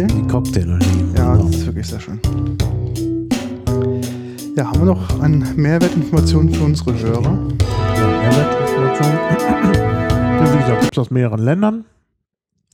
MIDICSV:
0, 0, Header, 1, 5, 480
1, 0, Start_track
1, 0, Tempo, 714286
1, 65, Time_signature, 7, 3, 24, 8
1, 7320, End_track
2, 0, Start_track
2, 0, Title_t, "Analog synth pad"
2, 0, Program_c, 0, 89
2, 5105, Note_on_c, 0, 59, 78
2, 5109, Note_on_c, 0, 64, 72
2, 5114, Note_on_c, 0, 69, 89
2, 6757, Note_off_c, 0, 59, 0
2, 6759, Note_off_c, 0, 64, 0
2, 6762, Note_off_c, 0, 69, 0
2, 6781, Note_on_c, 0, 59, 71
2, 6787, Note_on_c, 0, 64, 62
2, 6793, Note_on_c, 0, 69, 76
2, 7320, Note_off_c, 0, 59, 0
2, 7320, Note_off_c, 0, 64, 0
2, 7320, Note_off_c, 0, 69, 0
2, 7320, End_track
3, 0, Start_track
3, 0, Title_t, "Vibraphone"
3, 0, Program_c, 1, 11
3, 61, Note_on_c, 1, 60, 66
3, 326, Note_off_c, 1, 60, 0
3, 546, Note_on_c, 1, 62, 72
3, 678, Note_off_c, 1, 62, 0
3, 783, Note_on_c, 1, 64, 57
3, 1048, Note_off_c, 1, 64, 0
3, 1268, Note_on_c, 1, 66, 58
3, 1400, Note_off_c, 1, 66, 0
3, 1508, Note_on_c, 1, 62, 68
3, 1640, Note_off_c, 1, 62, 0
3, 1750, Note_on_c, 1, 66, 74
3, 1881, Note_off_c, 1, 66, 0
3, 1987, Note_on_c, 1, 64, 62
3, 2119, Note_off_c, 1, 64, 0
3, 2228, Note_on_c, 1, 66, 69
3, 2360, Note_off_c, 1, 66, 0
3, 2468, Note_on_c, 1, 67, 59
3, 2600, Note_off_c, 1, 67, 0
3, 2706, Note_on_c, 1, 66, 74
3, 2839, Note_off_c, 1, 66, 0
3, 2946, Note_on_c, 1, 62, 59
3, 3211, Note_off_c, 1, 62, 0
3, 3427, Note_on_c, 1, 60, 67
3, 3691, Note_off_c, 1, 60, 0
3, 3908, Note_on_c, 1, 62, 78
3, 4040, Note_off_c, 1, 62, 0
3, 4145, Note_on_c, 1, 64, 56
3, 4410, Note_off_c, 1, 64, 0
3, 4628, Note_on_c, 1, 66, 58
3, 4760, Note_off_c, 1, 66, 0
3, 4870, Note_on_c, 1, 62, 61
3, 5001, Note_off_c, 1, 62, 0
3, 5106, Note_on_c, 1, 66, 80
3, 5239, Note_off_c, 1, 66, 0
3, 5346, Note_on_c, 1, 64, 65
3, 5478, Note_off_c, 1, 64, 0
3, 5584, Note_on_c, 1, 66, 87
3, 5717, Note_off_c, 1, 66, 0
3, 5823, Note_on_c, 1, 67, 59
3, 5956, Note_off_c, 1, 67, 0
3, 6063, Note_on_c, 1, 66, 83
3, 6196, Note_off_c, 1, 66, 0
3, 6302, Note_on_c, 1, 62, 67
3, 6566, Note_off_c, 1, 62, 0
3, 6783, Note_on_c, 1, 59, 81
3, 7047, Note_off_c, 1, 59, 0
3, 7263, Note_on_c, 1, 62, 79
3, 7320, Note_off_c, 1, 62, 0
3, 7320, End_track
4, 0, Start_track
4, 0, Title_t, "Picked electric bass"
4, 0, Program_c, 2, 34
4, 63, Note_on_c, 2, 36, 81
4, 607, Note_off_c, 2, 36, 0
4, 785, Note_on_c, 2, 40, 69
4, 1328, Note_off_c, 2, 40, 0
4, 1506, Note_on_c, 2, 36, 70
4, 1687, Note_off_c, 2, 36, 0
4, 1746, Note_on_c, 2, 35, 82
4, 2290, Note_off_c, 2, 35, 0
4, 2466, Note_on_c, 2, 47, 70
4, 3010, Note_off_c, 2, 47, 0
4, 3188, Note_on_c, 2, 42, 65
4, 3369, Note_off_c, 2, 42, 0
4, 3425, Note_on_c, 2, 36, 81
4, 3969, Note_off_c, 2, 36, 0
4, 4146, Note_on_c, 2, 40, 73
4, 4689, Note_off_c, 2, 40, 0
4, 4869, Note_on_c, 2, 36, 66
4, 5050, Note_off_c, 2, 36, 0
4, 5108, Note_on_c, 2, 31, 84
4, 5830, Note_off_c, 2, 31, 0
4, 6547, Note_on_c, 2, 33, 67
4, 6727, Note_off_c, 2, 33, 0
4, 6786, Note_on_c, 2, 35, 87
4, 7320, Note_off_c, 2, 35, 0
4, 7320, End_track
5, 0, Start_track
5, 0, Title_t, "Drums"
5, 60, Note_on_c, 9, 42, 60
5, 63, Note_on_c, 9, 36, 87
5, 127, Note_off_c, 9, 42, 0
5, 130, Note_off_c, 9, 36, 0
5, 304, Note_on_c, 9, 42, 50
5, 371, Note_off_c, 9, 42, 0
5, 544, Note_on_c, 9, 38, 95
5, 544, Note_on_c, 9, 42, 67
5, 611, Note_off_c, 9, 38, 0
5, 611, Note_off_c, 9, 42, 0
5, 784, Note_on_c, 9, 36, 59
5, 784, Note_on_c, 9, 42, 47
5, 851, Note_off_c, 9, 36, 0
5, 851, Note_off_c, 9, 42, 0
5, 1024, Note_on_c, 9, 42, 72
5, 1091, Note_off_c, 9, 42, 0
5, 1264, Note_on_c, 9, 42, 50
5, 1332, Note_off_c, 9, 42, 0
5, 1505, Note_on_c, 9, 42, 56
5, 1506, Note_on_c, 9, 36, 74
5, 1573, Note_off_c, 9, 42, 0
5, 1574, Note_off_c, 9, 36, 0
5, 1745, Note_on_c, 9, 42, 69
5, 1746, Note_on_c, 9, 36, 89
5, 1813, Note_off_c, 9, 36, 0
5, 1813, Note_off_c, 9, 42, 0
5, 1987, Note_on_c, 9, 42, 50
5, 2054, Note_off_c, 9, 42, 0
5, 2226, Note_on_c, 9, 38, 96
5, 2226, Note_on_c, 9, 42, 69
5, 2293, Note_off_c, 9, 38, 0
5, 2293, Note_off_c, 9, 42, 0
5, 2467, Note_on_c, 9, 36, 63
5, 2468, Note_on_c, 9, 42, 48
5, 2534, Note_off_c, 9, 36, 0
5, 2535, Note_off_c, 9, 42, 0
5, 2705, Note_on_c, 9, 38, 29
5, 2705, Note_on_c, 9, 42, 66
5, 2772, Note_off_c, 9, 38, 0
5, 2772, Note_off_c, 9, 42, 0
5, 2946, Note_on_c, 9, 42, 50
5, 3013, Note_off_c, 9, 42, 0
5, 3185, Note_on_c, 9, 42, 49
5, 3187, Note_on_c, 9, 36, 69
5, 3252, Note_off_c, 9, 42, 0
5, 3254, Note_off_c, 9, 36, 0
5, 3423, Note_on_c, 9, 42, 60
5, 3426, Note_on_c, 9, 36, 83
5, 3490, Note_off_c, 9, 42, 0
5, 3493, Note_off_c, 9, 36, 0
5, 3663, Note_on_c, 9, 42, 45
5, 3730, Note_off_c, 9, 42, 0
5, 3903, Note_on_c, 9, 38, 91
5, 3903, Note_on_c, 9, 42, 72
5, 3971, Note_off_c, 9, 38, 0
5, 3971, Note_off_c, 9, 42, 0
5, 4146, Note_on_c, 9, 42, 49
5, 4213, Note_off_c, 9, 42, 0
5, 4385, Note_on_c, 9, 38, 48
5, 4452, Note_off_c, 9, 38, 0
5, 4624, Note_on_c, 9, 48, 55
5, 4692, Note_off_c, 9, 48, 0
5, 4747, Note_on_c, 9, 47, 55
5, 4814, Note_off_c, 9, 47, 0
5, 4866, Note_on_c, 9, 45, 73
5, 4933, Note_off_c, 9, 45, 0
5, 5107, Note_on_c, 9, 36, 93
5, 5107, Note_on_c, 9, 49, 88
5, 5174, Note_off_c, 9, 36, 0
5, 5175, Note_off_c, 9, 49, 0
5, 5347, Note_on_c, 9, 42, 59
5, 5414, Note_off_c, 9, 42, 0
5, 5586, Note_on_c, 9, 38, 92
5, 5586, Note_on_c, 9, 42, 79
5, 5654, Note_off_c, 9, 38, 0
5, 5654, Note_off_c, 9, 42, 0
5, 5827, Note_on_c, 9, 42, 55
5, 5894, Note_off_c, 9, 42, 0
5, 6068, Note_on_c, 9, 42, 77
5, 6135, Note_off_c, 9, 42, 0
5, 6311, Note_on_c, 9, 42, 53
5, 6378, Note_off_c, 9, 42, 0
5, 6547, Note_on_c, 9, 36, 84
5, 6549, Note_on_c, 9, 42, 57
5, 6614, Note_off_c, 9, 36, 0
5, 6616, Note_off_c, 9, 42, 0
5, 6786, Note_on_c, 9, 36, 101
5, 6788, Note_on_c, 9, 42, 64
5, 6854, Note_off_c, 9, 36, 0
5, 6855, Note_off_c, 9, 42, 0
5, 7029, Note_on_c, 9, 42, 51
5, 7096, Note_off_c, 9, 42, 0
5, 7267, Note_on_c, 9, 38, 107
5, 7267, Note_on_c, 9, 42, 67
5, 7320, Note_off_c, 9, 38, 0
5, 7320, Note_off_c, 9, 42, 0
5, 7320, End_track
0, 0, End_of_file